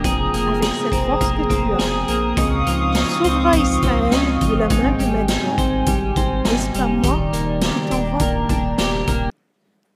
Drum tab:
HH |xxxxxxxx|xxxxxxxx|xxxxxxxx|xxxxxxxx|
SD |--o---o-|--o---o-|--o---o-|--o---o-|
BD |o--ooo--|o---oo-o|o--ooo--|o---oo-o|